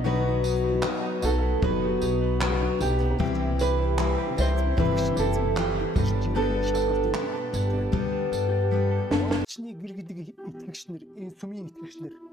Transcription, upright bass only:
X:1
M:4/4
L:1/16
Q:1/4=76
K:G
V:1 name="Upright bass" clef=bass
B,,,4- B,,, z B,,,2 F,,,2 B,,,4 B,,,2 | C,,4- C,, z C,,2 G,,,2 F,,,4 G,,,2- | G,,,4- G,,, z G,,,2 D,,2 G,,4 F,,,2 |]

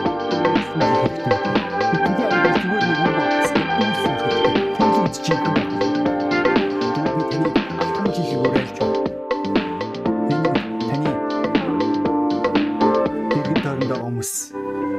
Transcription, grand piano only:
X:1
M:4/4
L:1/8
Q:"Swing 16ths" 1/4=120
K:Bblyd
V:1 name="Grand piano"
[B,DFA]3 [CDGA]4- [CDGA] | [CDFA]4 [CEGA]4 | [B,DFA]3 [CDGA]4- [CDGA] | [CDFA]4 [CEGA]4 |
[B,DF]3 [CDGA]4- [CDGA] | [CDFA]4 [CEGA]4 | [B,DFA]3 [CDGA]4- [CDGA] |]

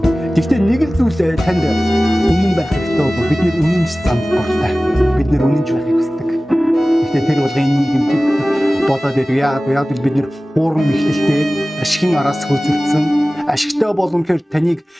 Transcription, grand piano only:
X:1
M:6/8
L:1/8
Q:3/8=45
K:E
V:1 name="Grand piano"
[^A,Fe]2 z [A,Fe]2 z | [G,Ee]2 z [G,Ed]2 z | [B,Ad]2 z [B,Ad]2 z | [A,Gc]2 z [A,Gc]2 z |
[G,Ed]2 z [G,Ec]2 z |]
V:2 name="Grand piano" clef=bass
[E,,E,]6 | [E,,E,]6 | [B,,,B,,]6 | [A,,,A,,]6 |
[G,,,G,,]6 |]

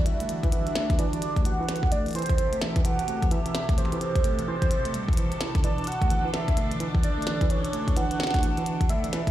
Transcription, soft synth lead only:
X:1
M:4/4
L:1/8
Q:"Swing 16ths" 1/4=129
K:Ador
V:1 name="Soft synth lead"
e4 d2 f2 | d c2 e f2 e2 | c3 c4 z | d f2 e2 z d2 |
^c2 f4 e2 |]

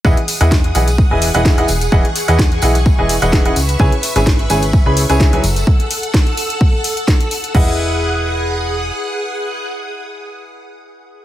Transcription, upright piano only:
X:1
M:4/4
L:1/16
Q:"Swing 16ths" 1/4=128
K:E
V:1 name="Upright piano"
[E,EGBdf] z2 [E,EGBdf] z2 [E,EGBdf] z2 [E,EGBdg] z [E,EGBdf]2 [E,EGBdf] z2 | [E,EGBdf] z2 [E,EGBdf] z2 [E,EGBdf] z2 [E,EGBdg] z [E,EGBdf]2 [C,EGBdf] z2 | [C,EGBcg] z2 [C,EGBcg] z2 [C,EGBcg] z2 [C,EGBcb] z [C,EGBcg]2 [F,EGBcg] z2 | z16 |
[EGBdf]16- | [EGBdf]16 |]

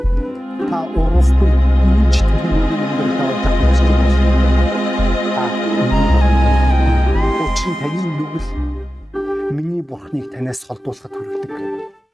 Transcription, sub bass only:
X:1
M:4/4
L:1/16
Q:"Swing 16ths" 1/4=97
K:Fm
V:1 name="Sub bass" clef=bass
F,,, z4 z F,,, C,,6- C,, A,,, z | F,,, z4 z F,,, C,,6- C,, z2 | F,,, z4 z F,,, C,,6- C,, A,,, z | F,,, z4 z F,,, C,,3 A,,,2 B,,,2 E,,,2 |]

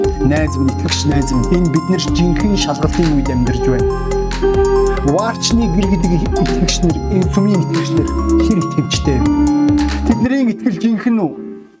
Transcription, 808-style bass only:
X:1
M:4/4
L:1/16
Q:1/4=140
K:Fm
V:1 name="808-style bass" clef=bass
F,,,2 F,, F,,6- F,, F,,,4- F,,, z | z3 F,,, F,,,2 F,,,2 z2 F,,,4 F,, F,,, | F,,,2 E,,, F,,,6- F,,, F,,,4 C,, z | z3 F,,, F,,,2 F,,,4 F,,,6 |
D,,2 D, D,6- D, D,,4- D,, z | z3 D,, D,,2 D,,2 z2 D,,4 D, D,, |]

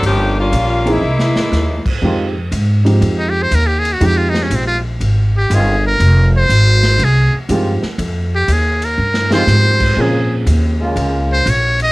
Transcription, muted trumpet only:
X:1
M:4/4
L:1/16
Q:"Swing" 1/4=121
K:Fm
V:1 name="Muted trumpet"
z16 | z8 z E G c B G A _G | G F E D C F z4 G2 A2 B2- | B2 c6 A2 z6 |
z2 G2 A2 B4 c6 | A2 z8 c2 d2 e2 |]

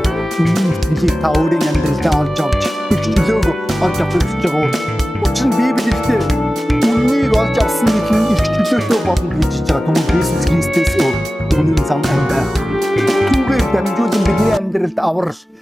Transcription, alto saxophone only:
X:1
M:4/4
L:1/16
Q:"Swing 16ths" 1/4=115
K:Amix
V:1 name="Alto saxophone"
G6 z8 z2 | d8 c2 B2 G4 | A12 z4 | A8 c2 B2 d4 |
^d6 z8 z2 | c8 =c3/2 A/2 ^A2 F4 | G12 z4 |]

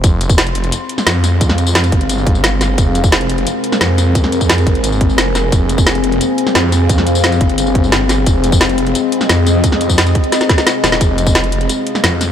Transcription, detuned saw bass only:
X:1
M:4/4
L:1/8
Q:1/4=175
K:Fm
V:1 name="Detuned saw bass" clef=bass
F,,,3 F,,, z2 F,,2- | F,,3 G,,,4- G,,, | F,,,3 F,,, z2 F,,2- | F,,3 A,,,3 F,,,2 |
F,,,3 F,,, z2 F,,2- | F,,3 G,,,4- G,,, | F,,,3 F,,, z2 F,,2- | F,,3 z4 E,,, |
F,,,3 F,,, z2 F,,2 |]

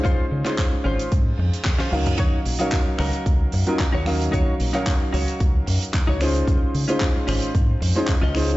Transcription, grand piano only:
X:1
M:4/4
L:1/16
Q:1/4=112
K:Ebdor
V:1 name="Grand piano"
[A,DEFc]3 [A,DEFc]8- [A,DEFc]3 [G,DEBf]2- | [G,DEBf]3 [G,DEBf]8 [G,DEFB] z2 [G,DEBf]2- | [G,DEBf]3 [G,DEBf]8- [G,DEBf]3 [A,DEFc]2- | [A,DEFc]3 [A,DEFc]8 [A,DEFc] z2 [A,DEFc]2 |]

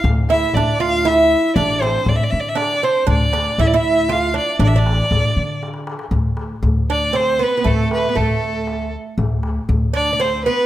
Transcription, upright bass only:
X:1
M:3/4
L:1/16
Q:1/4=118
K:Dm
V:1 name="Upright bass" clef=bass
D,,4 D,,8 | A,,,4 D,, z D,6 | D,,4 D,,8 | A,,,4 D,, z D,6 |
D,,4 D,,8 | D,,4 D,,8 | D,,4 D,,8 |]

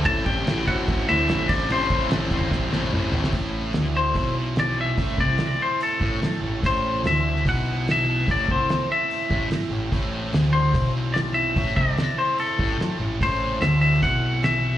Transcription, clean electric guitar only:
X:1
M:4/4
L:1/8
Q:1/4=146
K:Am
V:1 name="Clean electric guitar"
a g2 ^f2 e2 d | c2 z6 | z3 c2 z d e- | e d2 c A3 z |
c2 e2 ^f2 e2 | d c2 e3 z2 | z3 c2 z d e- | e d2 c A3 z |
c2 e e ^f2 e2 |]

